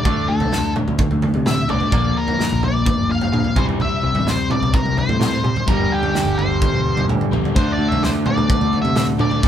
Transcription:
Already playing: D5
0.04 D2 D3 A3 D4, kick, floor tom
0.28 D2 D3 A3 A4
0.40 C2, floor tom
0.52 D3 A3, snare, floor tom
0.76 D3 A3, floor tom, mid tom
0.88 D2, mid tom
0.99 D3 A3, kick, floor tom
1.11 D2, floor tom
1.22 D3 A3, floor tom
1.34 C3, floor tom
1.46 D3 A3 E5, snare, mid tom
1.68 C2 D3 A3 D4 D5, mid tom
1.80 floor tom
1.91 A#1 A#2 D3 F3 A#3, kick, floor tom
2.16 A#2 D3 A#4
2.28 floor tom
2.39 A#2 D3, snare, floor tom
2.52 A#1
2.63 A#2 D3 D5, floor tom
2.86 A#2 D3, kick, floor tom
2.98 G1
3.10 A#2 D3 F5
3.21 G1, floor tom
3.33 G2 A#2 D3, mid tom
3.44 floor tom
3.56 C2 C3 E3 G3 C4 C5, kick, mid tom
3.69 floor tom
3.80 C2 C3 E3 E5, floor tom
4.03 C2 C3 E3
4.14 A1, floor tom
4.27 C3 E3 C5, snare, floor tom
4.50 C3 E3 D5, floor tom, mid tom
4.61 C2, mid tom
4.74 C3 E3 A#4, kick, floor tom
4.85 C2, floor tom
4.97 C3 E3 C5, floor tom
5.09 A2, floor tom
5.19 C3 E3 G3 C4, snare, mid tom
5.44 C3 E3, mid tom
5.56 floor tom
5.66 G1 G2 D3 G3 A#4, kick, floor tom
5.92 G4
6.03 floor tom
6.15 snare, floor tom
6.26 G1
6.38 C5, floor tom
6.62 kick, floor tom
6.73 E1
6.96 E1, floor tom
7.08 D2, mid tom
7.21 floor tom
7.31 A#1 G2 D3 G3, mid tom
7.45 floor tom
7.55 D2 D3 A3 D4 C5, kick, floor tom
7.72 D5
7.79 D2
7.88 C2 E5, floor tom
8.03 C5, snare, floor tom
8.26 D5, floor tom, mid tom
8.38 D2, mid tom
8.50 kick, floor tom
8.61 D2, floor tom
8.73 floor tom
8.82 C3 E5, floor tom
8.96 E5, snare, mid tom
9.18 D3 A3 D4 D5, mid tom
9.31 floor tom
9.42 A#1 A#2 F3, kick, floor tom

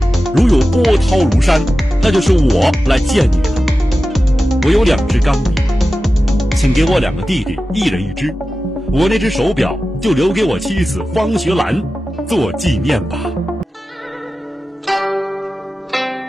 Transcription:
Already playing: F2 F3 A3 C4 F4 C5
0.02 F4, closed hi-hat
0.14 F2 F3, open hi-hat
0.26 F4, closed hi-hat
0.37 C2 F3 E4, kick, closed hi-hat
0.49 C3, closed hi-hat
0.61 F2 C4, open hi-hat
0.73 C4, closed hi-hat
0.85 D4, finger snap, kick, closed hi-hat
0.96 F2 C4, closed hi-hat
1.08 F3 D4, open hi-hat
1.20 C4, closed hi-hat
1.32 F2 F3 B4, kick, closed hi-hat
1.44 C3, closed hi-hat
1.55 A4, open hi-hat
1.67 F1 E3, closed hi-hat
1.79 D4, finger snap, kick, closed hi-hat
1.91 F4, closed hi-hat
2.03 F2 F3, open hi-hat
2.15 F4, closed hi-hat
2.26 F2 F3, kick, closed hi-hat
2.38 C3, closed hi-hat
2.50 F2 C4, open hi-hat
2.62 C4, closed hi-hat
2.73 D4, finger snap, kick, closed hi-hat
2.85 C2 C4, closed hi-hat
2.97 F3, open hi-hat
3.09 C4, closed hi-hat
3.21 C2 F3 G3 C4 D#4 A#4, kick, closed hi-hat
3.33 C3, closed hi-hat
3.44 A4, open hi-hat
3.56 C2 D#3, closed hi-hat
3.68 D4, finger snap, kick, closed hi-hat
3.80 F4, closed hi-hat
3.92 C2 F3, open hi-hat
4.03 F4, closed hi-hat
4.15 G1 F3 C4, kick, closed hi-hat
4.27 C3, closed hi-hat
4.39 C2 C4, open hi-hat
4.51 C4, closed hi-hat
4.62 D4, finger snap, kick, closed hi-hat
4.74 C2 C4, closed hi-hat
4.86 F3 G#3, open hi-hat
4.98 C4, closed hi-hat
5.10 C#2 F3 G#3 C#4 F4 B4, kick, closed hi-hat
5.22 C#3, closed hi-hat
5.33 G#4, open hi-hat
5.45 G#1 F3, closed hi-hat
5.57 G#3 C#4, finger snap, kick, closed hi-hat
5.69 F4, closed hi-hat
5.81 C#2 F3, open hi-hat
5.93 F4, closed hi-hat
6.04 C#2 F3, kick, closed hi-hat
6.16 C#3, closed hi-hat
6.28 G#1 C#4, open hi-hat, high tom
6.40 C#4, closed hi-hat
6.51 C#4, finger snap, kick, closed hi-hat, mid tom
6.63 G#1 C#4, closed hi-hat, mid tom
6.75 F3, open hi-hat
6.87 C#4, closed hi-hat, mid tom
6.99 F#1 F#3 A3 C#4 F#4 C#5
7.11 C#3
7.22 A4
7.34 E3
7.46 C#4
7.58 F#4
7.70 F#3
7.82 F#4
7.93 F#3
8.05 C#3
8.17 C#4
8.29 C#4
8.41 C#4
8.52 C#4
8.64 F#3
8.76 C#4
8.88 F#1 F#3
9.00 C#3
9.11 A4
9.23 E3
9.35 C#4
9.47 F#4
9.59 F#3
9.71 F#4
9.82 F#3
9.94 C#3
10.06 C#4
10.18 C#4
10.30 C#4
10.41 C#4
10.53 F#3
10.65 C#4
10.77 D2 F3 E4 F4 D5
10.89 C#3
11.00 A4
11.12 E3
11.24 D4
11.36 F4
11.48 F3
11.60 F4
11.71 F3
11.83 C#3
11.95 C#4
12.07 C#4
12.18 D4
12.30 C#4
12.42 F3
12.54 C#4
12.66 D2 F3
12.78 C#3
12.89 A4
13.01 E3
13.13 D4
13.25 F4
13.37 F3
13.48 F4

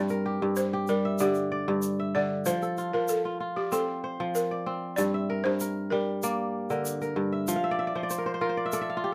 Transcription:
Already playing: G2 C4 C5 D5
0.09 A#4, shaker
0.26 G4
0.42 G2
0.56 C5, shaker
0.73 G4
0.87 G3 A#4, shaker
1.05 E5
1.19 D3 G4 D5, shaker
1.34 shaker
1.52 D5
1.68 G2
1.82 shaker
1.99 E5
2.15 D3 D5
2.45 F3 C5, shaker
2.62 A4, shaker
2.78 F4, shaker
2.93 F3 A#4
3.08 A4, shaker
3.25 F4
3.40 F4
3.56 G4 D5
3.72 C4 A4 C5, shaker
4.04 C5
4.20 F3
4.35 A#4, shaker
4.51 D5
4.66 C4
4.96 G2 D5, shaker
5.14 E5
5.30 A#4
5.44 G2 C5
5.60 A#4, shaker
5.90 G3 A#4
6.23 A#3 D5, shaker
6.70 D3 A#4, shaker
6.85 shaker
7.02 A#4, shaker
7.16 G2
7.32 E5
7.48 F3, shaker
7.56 F5
7.64 E5
7.71 D5
7.79 E5
7.87 D5
7.95 F3 C5
8.03 D5
8.10 C5, shaker
8.18 A#4
8.26 C5
8.34 C5
8.41 F4 A#4
8.49 C5
8.57 D5
8.66 E5
8.72 A4 D5, shaker
8.81 E5
8.90 F5
8.97 F4
9.04 G4

